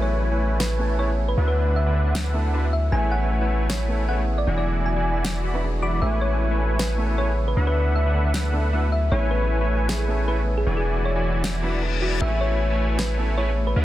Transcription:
Already playing: A1 C#3 A3 B3 C#4 E4 G#4 B4 C#5 G#5
0.02 C#5
0.32 A3 E4 B4 C#5 G#5
0.60 B4, snare
0.78 A3 B3 C#4 E4 A4
0.98 A3 B3 C#4 E4 G#4 B4 C#5 G#5
1.28 B4
1.35 D2 D3 F#3 A3 B3 D4 E4 F#4 B4 E5 F#5
1.48 B4
1.76 E5
1.86 D3 D4 B4 E5 F#5
2.15 snare
2.33 A3 B3 D4 E4 A4
2.53 D3 A3 B3 D4 E4 F#4 B4 E5 F#5
2.73 E5
2.90 A1 C#3 A3 B3 C#4 E4 G#4 B4 C#5 G#5
2.94 G#4
3.12 F#5
3.41 A3 E4 B4 C#5 G#5
3.70 C#5, snare
3.88 A3 B3 C#4 E4 A4
4.07 A3 B3 C#4 E4 G#4 B4 C#5 F#5 G#5
4.38 D5
4.45 E1 D3 E3 F#3 G#3 B3 D4 E4 F#4 D5 G#5
4.49 G#4
4.58 D5
4.86 G#5
4.96 E3 E4 F#4 D5 G#5
5.25 snare
5.44 E3 E4 F#4 D5 B5
5.53 F#3 B3 D4 E4 B4
5.62 F#3 B3 D4 E4 G#4
5.82 E3 E4 F#4 D5 B5 D6
6.00 A1 C#3 A3 B3 C#4 E4 G#4 B4 C#5 E5 G#5
6.04 G#4
6.21 C#5
6.51 A3 E4 B4 C#5 G#5
6.79 B4, snare
6.98 A3 B3 C#4 E4 A4
7.17 A3 B3 C#4 E4 G#4 B4 C#5 G#5
7.48 B4
7.55 D2 D3 F#3 A3 B3 D4 E4 F#4 B4 E5 F#5
7.67 B4
7.96 E5
8.06 D3 D4 B4 E5 F#5
8.34 snare
8.52 A3 B3 D4 E4 A4
8.72 D3 A3 B3 D4 E4 F#4 B4 E5 F#5
8.92 E5
9.10 A1 C#3 A3 B3 C#4 E4 G#4 B4 C#5 G#5
9.31 B4
9.61 A3 E4 B4 C#5 G#5
9.89 G#4, snare
10.08 A3 B3 C#4 E4 A4
10.27 A3 B3 C#4 E4 G#4 B4 C#5 G#5
10.57 G#4
10.65 E1 E3 F#3 G#3 B3 D4 E4 F#4 G#4 D5 G#5
10.77 G#4
11.05 C#5
11.15 E3 E4 F#4 D5 G#5
11.44 snare, reverse cymbal
11.62 E3 F#3 B3 D4 E4 F#4 B4 D5 B5
11.81 F#3 B3 D4 E4 G#4
12.02 E3 E4 F#4 D5 B5
12.19 A1 C#3 A3 B3 C#4 E4 G#4 B4 C#5 E5 G#5
12.23 G#4
12.41 C#5
12.70 A3 E4 B4 C#5 G#5
12.99 B4, snare
13.17 A3 B3 C#4 E4 A4
13.36 A3 B3 C#4 E4 G#4 B4 C#5 G#5
13.67 B4
13.74 D2 D3 A3 B3 D4 E4 B4 E5 F#5
13.78 F#4

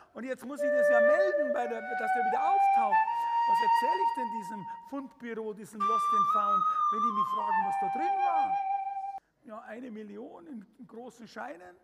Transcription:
0.58 D5
1.60 F#5
2.32 G5 A5
2.90 A5
3.05 A#5
5.80 D6
6.30 D#6
6.72 D6
7.09 C6
7.25 C6
7.38 A#5
7.50 A5
7.61 G5

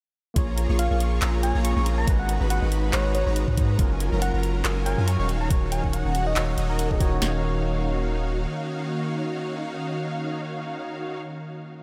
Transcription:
0.34 A#1 G#3 A#3 C#4 F4 G#4 C#5 A#5, kick, closed hi-hat
0.48 C#5
0.58 A#4, closed hi-hat
0.69 A#1 A#3 C#4 F4 G#4 C#5 C#6
0.79 C#4 F5, closed hi-hat
0.91 A#1 A#3 F4 G#4 C#5 F5 C#6
1.00 A#4, closed hi-hat
1.12 G#4
1.22 A#1 A#3 C#4 F4 G#4 C#5 A#5, clap, closed hi-hat
1.34 C#5
1.41 A#3 F4 G#4 A#4 C#5 G#5, closed hi-hat
1.55 A#1 A#3 C#4 F4 G#4 C#5 A#5
1.65 C#4 C#6, closed hi-hat
1.76 A#1 A#3 F4 G#4 C#5 A#5 C#6
1.86 A#4, closed hi-hat
1.98 G#4 A#5
2.05 G#1 G#3 D#4 F#4 B4 A#5, kick, closed hi-hat
2.09 B4
2.19 D#5 F#5
2.29 B4, closed hi-hat
2.41 G#1 G#3 D#4 F#4 B4 B5
2.50 D#4 F#5, closed hi-hat
2.62 G#1 G#3 D#4 F#4 B4 D#5 B5
2.72 B4, closed hi-hat
2.84 G#4
2.91 G#1 G#3 D#4 F#4 B4 C#5 A#5, clap, closed hi-hat
2.95 B4
3.05 D#5
3.15 B4 C#5, closed hi-hat
3.26 G#1 G#3 D#4 F#4 B4 C#5 A#5
3.36 D#4, closed hi-hat
3.48 G#2 G#3 D#4 F#4 B4 D#5 A#5, kick
3.57 B4, kick, closed hi-hat
3.69 G#4
3.77 F#1 F#3 C#4 F4 A#4 G#5, kick, closed hi-hat
3.81 A#4
3.91 C#5
4.00 A#4, closed hi-hat
4.12 F#1 F#3 C#4 F4 A#4 A#5
4.22 C#4 F#5, closed hi-hat
4.34 F#1 F#3 C#4 F4 A#4 C#5 F#5 A#5
4.43 A#4, closed hi-hat
4.55 F#4
4.65 F#1 F#3 C#4 F4 A#4 G#5, clap, closed hi-hat
4.76 C#5
4.85 F#3 C#4 A#4 F5 G#5, closed hi-hat
4.98 F#2 F#3 C#4 F4 A#4 G#5
5.08 C#4 C#6, closed hi-hat
5.19 D#1 D#3 D#4 F#4 C#5 F5 C#6
5.29 D#3 A#3 C#4 F#4 A#4, closed hi-hat
5.41 F#4 A#5
5.49 D#1 D#3 C#4 D#4 F#4 C#5 F5, kick, closed hi-hat
5.62 C#5
5.72 A#4 G#5, closed hi-hat
5.84 D#1 D#3 C#4 D#4 F#4 C#5 F#5, kick
5.93 C#4 F#5, closed hi-hat
6.05 D#1 D#3 D#4 F#4 C#5 F#5
6.15 A#4, closed hi-hat
6.27 F#4 D#5
6.34 D#1 D#3 C#4 D#4 F#4 C#5 F5, clap, closed hi-hat
6.38 C#5
6.48 C#5
6.58 D#1 D#3 C#4 D#4 F#4 C#5 D#5, closed hi-hat
6.69 D#4 A#4
6.79 F#5, closed hi-hat
6.90 D#1 D#3 C#4 D#4 F#4 C#5 D#5, kick
7.00 D#3 D#4 F#4 C#5 D#5, kick, closed hi-hat
7.12 A#4
7.19 D#1 D#3 A#3 C#4 D#4 F#4 C#5 F5, snare
7.23 F#4 C#5

